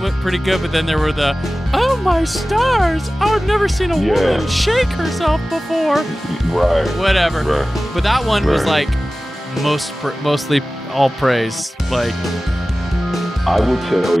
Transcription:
0.07 fingered electric bass C2, overdriven electric guitar C3, glockenspiel G#6, kick, closed hi-hat
0.29 closed hi-hat
0.51 fingered electric bass F1, overdriven electric guitar F2, snare, closed hi-hat
0.74 closed hi-hat
0.98 fingered electric bass F1, overdriven electric guitar F2, glockenspiel F6, kick, closed hi-hat
1.21 closed hi-hat
1.32 glockenspiel G#6
1.44 snare, closed hi-hat
1.66 fingered electric bass C#2, overdriven electric guitar C#3, glockenspiel G6, kick, closed hi-hat
1.88 closed hi-hat
2.11 fingered electric bass G#1, overdriven electric guitar G#2, kick, closed hi-hat
2.24 glockenspiel F6
2.34 fingered electric bass F1, overdriven electric guitar F2, glockenspiel F6, snare, closed hi-hat
2.57 glockenspiel F6, snare, closed hi-hat
2.79 fingered electric bass C#2, overdriven electric guitar C#3, kick, closed hi-hat
3.03 closed hi-hat
3.23 fingered electric bass G#1, overdriven electric guitar G#2, snare, closed hi-hat
3.46 fingered electric bass A#1, overdriven electric guitar A#2, kick, closed hi-hat
3.69 fingered electric bass G1, overdriven electric guitar G2, kick, closed hi-hat
3.93 closed hi-hat
4.14 fingered electric bass F1, overdriven electric guitar F2, glockenspiel C6, snare, closed hi-hat
4.37 glockenspiel D#6, snare
4.49 floor tom
4.58 fingered electric bass A#1, overdriven electric guitar A#2 F3 A#3 C#4 F4, glockenspiel F6, kick, crash
4.81 fingered electric bass F2, glockenspiel G#6, kick, open hi-hat
5.05 glockenspiel A#6, snare, open hi-hat
5.27 fingered electric bass A#1, glockenspiel A#6, kick, open hi-hat
5.50 glockenspiel G#6, open hi-hat
5.73 overdriven electric guitar A#2 F3 A#3 C#4 F4, open hi-hat
5.95 overdriven electric guitar A#2 F3 A#3 C#4 F4, snare, open hi-hat
6.07 snare
6.18 open hi-hat
6.40 fingered electric bass A#1, overdriven electric guitar A#2 F3 A#3 C#4 F4, glockenspiel F6, kick, open hi-hat
6.63 fingered electric bass G#1, glockenspiel F6, kick, open hi-hat
6.85 glockenspiel D#6, snare, open hi-hat
7.08 fingered electric bass A#1, glockenspiel C#6, kick, open hi-hat
7.30 fingered electric bass A#1, open hi-hat
7.53 overdriven electric guitar A#2 F3 A#3 C#4 F4, open hi-hat
7.75 overdriven electric guitar A#2 F3 A#3 C#4 F4, glockenspiel C6, snare, open hi-hat
7.98 fingered electric bass C2, overdriven electric guitar C3 E3 G3 C4 E4, glockenspiel E6, kick, open hi-hat
8.21 fingered electric bass C2, analog synth pad G4 C5 E5 C6, glockenspiel G6, open hi-hat
8.43 fingered electric bass G2, glockenspiel A#6, kick, open hi-hat
8.66 glockenspiel C7, snare, open hi-hat
8.88 fingered electric bass C2, glockenspiel G6, kick, open hi-hat
9.11 overdriven electric guitar C3 E3 G3 C4 E4, open hi-hat
9.33 overdriven electric guitar C3 E3 G3 C4 E4, open hi-hat
9.56 snare, open hi-hat
9.67 snare
9.77 overdriven electric guitar C3 E3 G3 C4 E4, open hi-hat
10.90 overdriven electric guitar C3 E3 G3 C4 E4
11.14 overdriven electric guitar C3 E3 G3 C4 E4
11.80 overdriven electric guitar F2 C3 F3 G#3 C4 F4, fingered electric bass F2, analog synth pad F4 C5 D#5 G#5, glockenspiel F6, kick, crash, tambourine
12.02 fingered electric bass F2, glockenspiel G#6, tambourine, crash
12.24 overdriven electric guitar F2 C3 F3 G#3 C4 F4, glockenspiel G#6, snare, tambourine, crash
12.46 overdriven electric guitar F2 C3 F3 G#3 C4 F4, fingered electric bass F2, glockenspiel F6, kick, tambourine, crash
12.59 tambourine
12.69 fingered electric bass F2, overdriven electric guitar F2 C3 F3 G#3 C4 F4, kick, crash
12.81 tambourine
12.91 fingered electric bass F3, kick, tambourine, crash
13.02 glockenspiel D#6
13.13 overdriven electric guitar F2 C3 F3 G#3 C4 F4, snare, tambourine, crash
13.36 fingered electric bass F2, overdriven electric guitar F2 C3 F3 G#3 C4 F4, glockenspiel G6, kick, tambourine, crash
13.58 overdriven electric guitar F2 C3 F3 G#3 C4 F4, fingered electric bass F3, glockenspiel F6, kick, tambourine, crash
13.70 tambourine
13.81 glockenspiel F6, tambourine, crash
14.04 overdriven electric guitar F2 C3 F3 G#3 C4 F4, glockenspiel D#6, snare, tambourine, crash

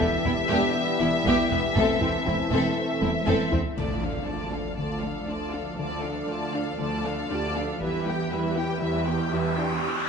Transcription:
Already playing: trombone section E3 G3, analog synth pad E3 B3 G4 E5, french horn section B3 E4, violin section E5
0.00 synth arpeggio sound B3, viola section B3, felt piano A4, taiko low
0.24 double bass section E1, cello section E2, synth arpeggio sound B3, viola section B3, violin section E4, taiko low
0.50 double bass section E1, cello section E2, synth arpeggio sound E3, viola section B3, felt piano D4 D5, violin section G4
1.00 double bass section E1, cello section E2, viola section B3, violin section E4, synth arpeggio sound E4
1.25 double bass section E1, cello section E2, synth arpeggio sound E3, viola section B3, violin section G4, taiko
1.50 double bass section E1, cello section E2, violin section B3, synth arpeggio sound B3, viola section B3, taiko low
1.75 double bass section E1, cello section E2, synth arpeggio sound A3, trombone section A3, french horn section C4, analog synth pad C4 A4, viola section C4, violin section A4, taiko
2.01 double bass section E1, cello section E2, violin section C4, viola section C4, synth arpeggio sound E4, taiko low
2.26 double bass section E1, cello section E2, viola section C4, synth arpeggio sound E4, violin section E4, taiko low
2.51 double bass section E1, cello section E2, synth arpeggio sound A3, viola section C4, violin section A4
3.01 double bass section E1, cello section E2, viola section C4, violin section E4, synth arpeggio sound A4, taiko high
3.26 double bass section E1, cello section E2, synth arpeggio sound A3, viola section C4, violin section A4, taiko low-mid
3.52 double bass section E1, cello section E2, violin section C4, viola section C4, synth arpeggio sound E4, taiko low
3.78 cello section D2, synth arpeggio sound D3, analog synth pad F3 D4 A4 D5, viola section A3 F4, felt piano A4, violin section D5 A5, taiko, impact
4.03 synth arpeggio sound F3, viola section D4, violin section A4 F5
4.27 cello section D2, viola section A3 F4, violin section D5 A5
4.52 synth arpeggio sound D4, viola section D4, violin section A4 F5, taiko
4.77 cello section D2, synth arpeggio sound D3, viola section A3 F4, violin section D5 A5
5.01 synth arpeggio sound A3, viola section D4, violin section A4 F5
5.28 cello section D2, viola section A3 F4, synth arpeggio sound D4, violin section D5 A5
5.53 synth arpeggio sound D4, viola section D4, violin section A4 F5
5.79 cello section D2, synth arpeggio sound D3, viola section A3 F4, violin section D5 A5
6.04 synth arpeggio sound F3, viola section D4, violin section A4 F5
6.29 cello section D2, viola section A3 F4, violin section D5 A5
6.55 synth arpeggio sound D4, viola section D4, violin section A4 F5
6.79 cello section D2, synth arpeggio sound D3, viola section A3 F4, violin section D5 A5
7.06 synth arpeggio sound A3, viola section D4, violin section A4 F5
7.30 cello section D2, viola section A3 F4, synth arpeggio sound D4, felt piano G4, violin section D5 A5
7.56 synth arpeggio sound D4, viola section D4, violin section A4 F5
7.79 cello section E2, analog synth pad E3 E4 G4 B4, synth arpeggio sound E3, viola section G3 E4, violin section B4 E5, taiko, riser
8.06 synth arpeggio sound G3, viola section B3 G4, violin section G4 G5
8.31 cello section E2, viola section G3 E4, violin section B4 E5
8.57 viola section B3 G4, synth arpeggio sound E4, violin section G4 G5
8.82 cello section E2, synth arpeggio sound E3, viola section G3 E4, violin section B4 E5
9.07 viola section B3 G4, synth arpeggio sound B3, violin section G4 G5
9.32 cello section E2, viola section G3 E4, synth arpeggio sound E4, violin section B4 E5
9.57 viola section B3 G4, felt piano D4 D5, synth arpeggio sound E4, violin section G4 G5

